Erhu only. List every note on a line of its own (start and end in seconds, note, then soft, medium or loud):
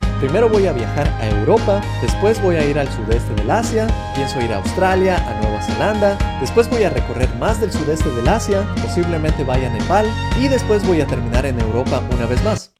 0.00 0.56 D#5 medium
0.54 1.08 F5 loud
1.06 1.31 G5 loud
1.31 1.43 G5 medium
1.57 1.85 G#5 loud
1.84 2.11 A#5 loud
2.09 2.35 G#5 loud
2.36 3.08 G5 medium
3.88 4.61 G#5 loud
4.65 5.17 A#5 loud
5.16 6.19 G#5 loud
6.20 6.49 G#5 loud
6.48 7.50 F5 medium
8.01 8.74 D#5 loud
8.76 9.24 F5 loud
9.28 11.81 A#5 loud
12.11 12.58 D#5 loud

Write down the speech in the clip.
Primero voy a viajar a Europa, después voy a ir al sudeste del Asia, Pienso ir a Australia, a Nueva Zelanda, después voy a recorrer más del sudeste del Asia, posiblemente vaya a Nepal y después voy a terminar en Europa una vez más.